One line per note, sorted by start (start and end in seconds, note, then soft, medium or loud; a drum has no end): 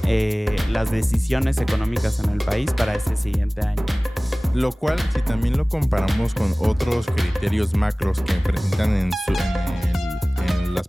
0.03 kick loud
0.03 low conga medium
0.03 shaker medium
0.20 shaker soft
0.31 shaker medium
0.47 0.76 F1 loud
0.47 cross-stick medium
0.47 low bongo medium
0.47 shaker soft
0.59 kick loud
0.59 clap loud
0.59 high bongo medium
0.59 shaker medium
0.75 0.98 G#1 loud
0.75 cross-stick loud
0.86 low conga medium
0.86 shaker medium
1.02 1.36 A#1 loud
1.02 shaker medium
1.14 kick loud
1.14 shaker medium
1.30 shaker medium
1.41 1.89 C2 medium
1.41 shaker loud
1.57 high bongo medium
1.57 low bongo medium
1.57 shaker soft
1.69 kick loud
1.69 clap loud
1.69 high bongo medium
1.69 shaker medium
1.84 shaker medium
1.96 2.20 B1 loud
1.96 cross-stick loud
1.96 open hi-hat medium
1.96 low bongo medium
1.96 low conga medium
1.96 shaker loud
2.12 shaker medium
2.24 2.61 A#1 loud
2.24 kick loud
2.24 low conga medium
2.24 shaker medium
2.40 snare medium
2.40 shaker soft
2.51 snare medium
2.51 shaker medium
2.67 3.01 A#1 loud
2.67 cross-stick medium
2.67 low bongo medium
2.67 shaker soft
2.79 kick loud
2.79 clap loud
2.79 high bongo medium
2.79 shaker medium
2.95 cross-stick loud
3.06 3.44 A#1 loud
3.06 low conga medium
3.06 shaker medium
3.22 shaker medium
3.34 kick loud
3.34 shaker medium
3.50 shaker medium
3.61 4.09 G#1 medium
3.61 shaker loud
3.77 high bongo medium
3.77 low bongo medium
3.77 shaker soft
3.88 kick loud
3.88 clap loud
3.88 high bongo medium
3.88 shaker medium
4.05 cross-stick medium
4.05 shaker medium
4.17 4.40 A#1 medium
4.17 cross-stick loud
4.17 open hi-hat medium
4.17 low bongo medium
4.17 low conga medium
4.17 shaker loud
4.32 cross-stick loud
4.32 snare medium
4.32 shaker medium
4.44 kick loud
4.44 low conga medium
4.44 shaker medium
4.60 shaker soft
4.71 shaker medium
4.88 5.11 G#1 loud
4.88 cross-stick medium
4.88 low bongo medium
4.88 shaker soft
4.99 kick loud
4.99 clap loud
4.99 high bongo medium
4.99 shaker medium
5.15 5.39 G1 medium
5.15 cross-stick loud
5.26 low conga medium
5.26 shaker medium
5.42 5.76 G#1 loud
5.42 shaker medium
5.54 kick loud
5.54 shaker medium
5.70 shaker medium
5.82 6.29 A#1 medium
5.82 shaker medium
5.98 high bongo medium
5.98 low bongo medium
5.98 shaker soft
6.09 kick loud
6.09 clap loud
6.09 high bongo medium
6.09 shaker medium
6.25 shaker medium
6.36 6.60 D#2 loud
6.36 cross-stick loud
6.36 open hi-hat medium
6.36 low bongo medium
6.36 low conga medium
6.36 shaker loud
6.53 shaker medium
6.64 7.02 D#2 loud
6.64 kick loud
6.64 low conga medium
6.64 shaker medium
6.80 snare medium
6.80 shaker medium
6.91 snare medium
6.91 low bongo medium
6.91 shaker medium
7.08 7.41 D#2 medium
7.08 cross-stick medium
7.08 low bongo medium
7.08 shaker soft
7.19 kick loud
7.19 clap loud
7.19 high bongo medium
7.19 shaker medium
7.35 cross-stick loud
7.35 shaker medium
7.47 7.84 D#2 loud
7.47 low conga medium
7.47 shaker medium
7.62 shaker medium
7.74 kick loud
7.74 shaker medium
7.90 shaker medium
8.02 8.25 C2 medium
8.02 cross-stick medium
8.02 shaker loud
8.17 high bongo medium
8.17 low bongo medium
8.17 shaker soft
8.29 8.43 D#2 medium
8.29 kick loud
8.29 clap loud
8.29 high bongo medium
8.29 shaker medium
8.45 8.55 C2 loud
8.45 cross-stick medium
8.45 shaker medium
8.56 cross-stick loud
8.56 mid tom loud
8.56 open hi-hat medium
8.56 low bongo medium
8.56 low conga medium
8.56 shaker loud
8.72 8.83 D#2 medium
8.72 snare medium
8.72 high bongo medium
8.72 shaker medium
8.84 kick loud
8.84 low conga medium
8.84 shaker medium
9.00 shaker medium
9.11 9.33 G#5 loud
9.11 shaker medium
9.28 9.57 F1 loud
9.28 cross-stick medium
9.28 low bongo medium
9.28 shaker soft
9.35 9.40 G#5 medium
9.39 9.94 F5 loud
9.39 kick loud
9.39 clap loud
9.39 high bongo medium
9.39 shaker medium
9.55 9.79 G#1 loud
9.55 cross-stick loud
9.67 low conga medium
9.67 shaker medium
9.82 10.17 A#1 medium
9.82 shaker medium
9.94 10.46 F5 loud
9.94 kick loud
9.94 shaker medium
10.10 shaker medium
10.22 10.69 C2 medium
10.22 shaker loud
10.38 high bongo medium
10.38 low bongo medium
10.38 shaker soft
10.49 10.82 D#5 medium
10.49 kick loud
10.49 clap loud
10.49 high bongo medium
10.49 shaker medium
10.65 shaker medium
10.77 10.82 B1 medium
10.77 cross-stick loud
10.77 open hi-hat medium
10.77 low bongo medium
10.77 low conga medium
10.77 shaker loud